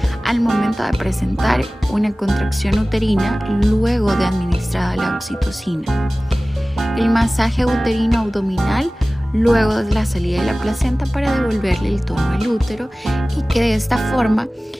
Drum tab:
HH |xxxxx-xxx-xxxxx-|xxxxx-xxx-xxxxx-|xxxxx-xxx-xxxxo-|xxxxx-xxx-xxxxx-|
SD |----r--r----r---|----r-------r---|----r-------r---|----r--r----r---|
BD |o---o---o---o---|o---o---o---o---|o---o---o---o---|o---o---o---o---|